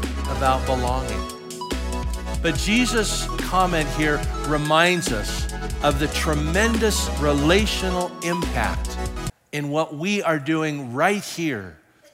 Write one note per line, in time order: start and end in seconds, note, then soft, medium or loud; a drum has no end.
0.00 0.33 C#2 medium
0.00 5.87 E3 medium
0.00 0.86 B3 medium
0.00 0.33 C#4 medium
0.00 2.31 F#4 medium
0.00 0.33 G#4 medium
0.00 0.33 B4 medium
0.00 0.33 D#5 medium
0.00 0.33 E5 medium
0.00 0.33 F#5 medium
0.00 0.22 C#6 medium
0.00 snare loud
0.00 closed hi-hat medium
0.00 downlifter medium
0.25 0.35 B5 medium
0.25 closed hi-hat medium
0.35 0.64 C#2 loud
0.35 0.64 C#4 medium
0.35 0.64 G#4 medium
0.35 0.64 B4 medium
0.35 0.64 D#5 medium
0.35 0.64 E5 medium
0.35 0.64 G#5 medium
0.46 closed hi-hat medium
0.66 0.75 C#2 medium
0.66 0.74 C#4 loud
0.66 0.74 G#4 medium
0.66 0.74 B4 medium
0.66 0.75 D#5 medium
0.66 0.75 E5 medium
0.66 0.75 F#5 loud
0.66 closed hi-hat medium
0.77 0.85 C#2 medium
0.77 0.85 C#4 medium
0.77 0.85 G#4 medium
0.77 0.85 B4 medium
0.77 0.85 D#5 medium
0.77 0.85 E5 medium
0.77 0.85 F#5 medium
0.87 1.06 B1 medium
0.87 2.33 A3 medium
0.87 1.06 B3 medium
0.87 2.33 B3 medium
0.87 1.06 F#4 medium
0.87 1.06 A4 medium
0.87 1.06 C#5 medium
0.87 1.06 E5 medium
0.87 kick loud
0.87 closed hi-hat medium
1.08 1.21 B1 medium
1.08 1.23 B3 medium
1.08 1.23 F#4 medium
1.08 1.23 A4 medium
1.08 1.23 C#5 medium
1.08 1.23 E5 medium
1.08 closed hi-hat medium
1.19 1.29 C#6 medium
1.29 closed hi-hat medium
1.50 open hi-hat medium
1.61 2.20 B5 medium
1.71 1.90 B1 loud
1.71 1.86 B3 medium
1.71 1.86 F#4 medium
1.71 1.86 A4 medium
1.71 1.86 C#5 medium
1.71 1.86 E5 medium
1.71 snare loud
1.71 closed hi-hat medium
1.92 2.01 B1 loud
1.92 2.00 B3 medium
1.92 2.00 F#4 medium
1.92 2.00 A4 medium
1.92 2.00 C#5 medium
1.92 2.00 E5 loud
1.92 closed hi-hat medium
2.03 2.43 B1 medium
2.03 2.33 B3 medium
2.03 2.33 F#4 medium
2.03 2.33 A4 medium
2.03 2.33 C#5 medium
2.03 2.33 E5 medium
2.03 kick loud
2.13 closed hi-hat medium
2.34 5.87 F#3 medium
2.34 5.87 F#4 medium
2.34 4.21 D#5 medium
2.34 kick medium
2.34 closed hi-hat medium
2.45 2.53 E1 medium
2.45 2.53 E3 loud
2.45 2.53 E4 medium
2.45 2.53 G#4 loud
2.45 2.53 D#5 loud
2.45 2.53 F#5 loud
2.55 2.74 E1 loud
2.55 2.74 E3 medium
2.55 2.74 E4 medium
2.55 2.74 G#4 medium
2.55 2.74 D#5 medium
2.55 2.74 F#5 loud
2.55 kick loud
2.55 closed hi-hat medium
2.76 3.69 E1 medium
2.76 3.68 E3 medium
2.76 3.68 E4 medium
2.76 3.68 G#4 medium
2.76 3.68 D#5 medium
2.76 3.68 F#5 loud
2.76 closed hi-hat medium
2.87 2.97 E6 medium
2.97 closed hi-hat medium
3.18 open hi-hat medium
3.29 3.58 C#6 medium
3.39 snare loud
3.39 closed hi-hat medium
3.60 closed hi-hat medium
3.71 4.00 E1 medium
3.71 4.00 E3 medium
3.71 4.00 E4 medium
3.71 4.00 G#4 medium
3.71 4.00 D#5 medium
3.71 4.00 G#5 loud
3.81 closed hi-hat medium
4.02 4.11 E1 medium
4.02 4.10 E3 loud
4.02 4.10 E4 medium
4.02 4.10 G#4 medium
4.02 4.10 D#5 medium
4.02 4.10 F#5 loud
4.02 closed hi-hat medium
4.13 4.21 E1 loud
4.13 4.21 E3 medium
4.13 4.21 E4 medium
4.13 4.21 G#4 medium
4.13 4.21 D#5 medium
4.13 4.21 F#5 medium
4.23 4.42 F#1 loud
4.23 5.89 A3 medium
4.23 kick loud
4.23 closed hi-hat medium
4.34 4.40 E6 medium
4.44 4.56 F#1 medium
4.44 4.58 F#3 medium
4.44 4.58 E4 medium
4.44 4.58 G#4 medium
4.44 4.58 A4 medium
4.44 4.58 F#5 medium
4.44 4.51 E6 medium
4.44 closed hi-hat medium
4.55 4.61 G#6 medium
4.65 4.72 G#6 medium
4.65 closed hi-hat medium
4.86 open hi-hat medium
4.97 5.55 G#6 medium
5.07 5.26 F#1 loud
5.07 5.21 F#3 medium
5.07 5.21 E4 medium
5.07 5.21 G#4 medium
5.07 5.21 A4 medium
5.07 5.21 F#5 medium
5.07 snare loud
5.07 closed hi-hat medium
5.28 5.36 F#1 loud
5.28 5.36 F#3 loud
5.28 5.36 E4 medium
5.28 5.36 G#4 medium
5.28 5.36 A4 medium
5.28 5.36 F#5 loud
5.28 closed hi-hat medium
5.39 5.78 F#1 loud
5.39 5.78 F#3 medium
5.39 5.78 E4 medium
5.39 5.78 G#4 medium
5.39 5.78 A4 medium
5.39 5.78 F#5 medium
5.39 kick loud
5.49 closed hi-hat medium
5.70 kick medium
5.70 closed hi-hat medium
5.81 5.89 F#1 medium
5.81 5.88 F#3 loud
5.81 5.88 E4 medium
5.81 5.88 G#4 loud
5.81 5.88 A4 medium
5.81 5.88 F#5 loud
5.91 6.10 C#2 medium
5.91 7.57 E3 medium
5.91 7.57 F#3 medium
5.91 7.57 B3 medium
5.91 6.10 C#4 medium
5.91 7.57 E4 medium
5.91 6.10 G#4 medium
5.91 6.09 B4 medium
5.91 6.10 D#5 medium
5.91 6.09 E5 medium
5.91 6.09 F#5 loud
5.91 kick loud
5.91 closed hi-hat medium
6.12 7.04 C#2 medium
6.12 7.04 C#4 medium
6.12 7.04 G#4 medium
6.12 7.04 B4 medium
6.12 7.04 D#5 medium
6.12 7.04 E5 medium
6.12 7.04 F#5 medium
6.12 closed hi-hat medium
6.22 6.32 E6 medium
6.33 closed hi-hat medium
6.54 open hi-hat medium
6.64 6.94 C#6 medium
6.75 snare loud
6.75 closed hi-hat medium
6.96 7.06 B5 medium
6.96 closed hi-hat medium
7.06 7.36 C#2 loud
7.06 7.35 C#4 medium
7.06 7.35 G#4 medium
7.06 7.35 B4 medium
7.06 7.35 D#5 medium
7.06 7.35 E5 medium
7.06 7.35 G#5 medium
7.17 closed hi-hat medium
7.38 7.46 C#2 medium
7.38 7.46 C#4 loud
7.38 7.46 G#4 medium
7.38 7.46 B4 medium
7.38 7.46 D#5 medium
7.38 7.46 E5 medium
7.38 7.46 F#5 loud
7.38 closed hi-hat medium
7.48 7.60 C#2 loud
7.48 7.56 C#4 medium
7.48 7.56 G#4 medium
7.48 7.56 B4 medium
7.48 7.56 D#5 medium
7.48 7.56 E5 medium
7.48 7.56 F#5 medium
7.59 7.78 B1 loud
7.59 9.04 E3 medium
7.59 9.04 A3 medium
7.59 7.77 B3 medium
7.59 9.04 B3 medium
7.59 9.04 F#4 loud
7.59 7.77 F#4 medium
7.59 7.77 A4 medium
7.59 7.77 C#5 medium
7.59 7.77 E5 medium
7.59 kick loud
7.59 closed hi-hat medium
7.80 7.92 B1 medium
7.80 7.94 B3 medium
7.80 7.94 F#4 medium
7.80 7.94 A4 medium
7.80 7.94 C#5 medium
7.80 7.94 E5 medium
7.80 closed hi-hat medium
7.90 8.00 C#6 medium
8.01 closed hi-hat medium
8.22 open hi-hat medium
8.32 8.91 B5 medium
8.43 8.62 B1 loud
8.43 8.57 B3 medium
8.43 8.57 F#4 medium
8.43 8.57 A4 medium
8.43 8.57 C#5 medium
8.43 8.57 E5 medium
8.43 snare loud
8.43 closed hi-hat medium
8.64 8.72 B1 medium
8.64 8.72 B3 loud
8.64 8.72 F#4 medium
8.64 8.72 A4 medium
8.64 8.72 C#5 medium
8.64 8.72 E5 loud
8.64 closed hi-hat medium
8.74 9.14 B1 medium
8.74 9.04 B3 medium
8.74 9.04 F#4 medium
8.74 9.04 E5 medium
8.74 kick loud
8.85 closed hi-hat medium
9.06 9.30 E3 medium
9.06 9.30 G#3 medium
9.06 9.30 F#4 medium
9.06 9.30 D#5 medium
9.06 kick medium
9.06 closed hi-hat medium
9.16 9.25 E1 medium
9.16 9.24 E3 loud
9.16 9.24 E4 medium
9.16 9.24 G#4 loud
9.16 9.24 D#5 medium
9.16 9.24 F#5 loud
9.27 9.30 E1 loud
9.27 9.30 E3 medium
9.27 9.30 E4 medium
9.27 9.30 G#4 medium
9.27 9.30 D#5 medium
9.27 9.30 F#5 loud
9.27 kick loud
9.27 closed hi-hat medium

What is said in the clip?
about belonging. But Jesus' comment here reminds us of the tremendous relational impact in what we are doing right here